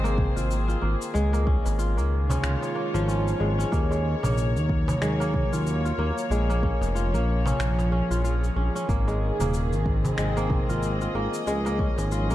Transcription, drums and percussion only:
0.05 cabasa
0.18 kick, darbuka ka, darbuka dum
0.37 cabasa
0.51 cabasa
0.69 darbuka ka, cabasa
1.02 cabasa
1.14 darbuka ka, cabasa
1.33 darbuka tek, cabasa
1.47 kick
1.66 darbuka ka, darbuka tek, cabasa
1.79 cabasa
1.99 cabasa
2.29 darbuka ka, darbuka tek, darbuka dum, cabasa
2.44 finger snap, cabasa
2.62 darbuka tek, cabasa
2.95 cabasa
3.09 cabasa
3.28 cabasa
3.41 darbuka tek
3.60 cabasa
3.73 kick, darbuka ka, cabasa
3.92 darbuka tek, cabasa
4.23 darbuka ka, darbuka tek, darbuka dum, cabasa
4.38 cabasa
4.57 cabasa
4.69 kick
4.88 darbuka tek, darbuka dum, cabasa
5.02 finger snap, cabasa
5.21 cabasa
5.33 kick, darbuka ka, darbuka dum
5.53 cabasa
5.67 cabasa
5.86 darbuka ka, cabasa
6.18 cabasa
6.31 darbuka ka, cabasa
6.50 darbuka tek, cabasa
6.63 kick
6.82 darbuka ka, darbuka tek, cabasa
6.96 cabasa
7.15 cabasa
7.46 darbuka ka, darbuka tek, darbuka dum, cabasa
7.60 finger snap, cabasa
7.79 darbuka tek, cabasa
8.12 cabasa
8.25 cabasa
8.44 cabasa
8.76 cabasa
8.89 kick, darbuka ka, cabasa
9.08 darbuka tek, cabasa
9.40 darbuka ka, darbuka tek, darbuka dum, cabasa
9.54 cabasa
9.73 cabasa
9.86 kick
10.04 darbuka tek, darbuka dum, cabasa
10.18 finger snap, cabasa
10.37 cabasa
10.50 kick, darbuka ka, darbuka dum
10.70 cabasa
10.83 cabasa
11.01 darbuka ka, cabasa
11.34 cabasa
11.46 darbuka ka, cabasa
11.65 darbuka tek, cabasa
11.79 kick
11.98 darbuka ka, darbuka tek, cabasa
12.12 cabasa
12.31 cabasa

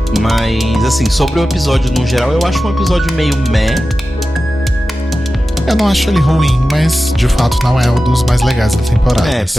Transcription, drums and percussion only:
0.07 closed hi-hat
0.16 closed hi-hat, low bongo
0.30 kick, closed hi-hat
0.38 finger snap
0.61 closed hi-hat
0.75 low bongo
1.06 kick, closed hi-hat
1.28 finger snap
1.51 closed hi-hat, low bongo
1.65 closed hi-hat
1.74 kick
1.87 closed hi-hat
1.96 closed hi-hat, low bongo
2.10 closed hi-hat
2.18 finger snap
2.41 closed hi-hat
2.55 low bongo
2.87 kick, closed hi-hat, low bongo
3.09 finger snap
3.32 closed hi-hat
3.46 closed hi-hat
3.54 kick
3.68 closed hi-hat
3.77 closed hi-hat, low bongo
3.91 kick, closed hi-hat
3.99 finger snap
4.22 closed hi-hat
4.36 low bongo
4.67 kick, closed hi-hat
4.89 finger snap
5.12 closed hi-hat, low bongo
5.26 closed hi-hat
5.35 kick
5.48 closed hi-hat
5.57 closed hi-hat, low bongo
5.71 closed hi-hat
5.79 finger snap
6.02 closed hi-hat
6.17 low bongo
6.48 kick, closed hi-hat, low bongo
6.70 finger snap
6.93 closed hi-hat
7.07 closed hi-hat
7.15 kick
7.30 closed hi-hat
7.38 closed hi-hat, low bongo
7.52 kick, closed hi-hat
7.61 finger snap
7.83 closed hi-hat
7.97 low bongo
8.28 kick, closed hi-hat
8.51 finger snap
8.73 closed hi-hat, low bongo
8.87 closed hi-hat
8.96 kick
9.10 closed hi-hat
9.18 closed hi-hat, low bongo

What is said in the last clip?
Mas, assim, sobre o episódio no geral, eu acho um episódio meio meh. Eu não acho ele ruim, mas de fato não é um dos mais legais da temporada. é, assim.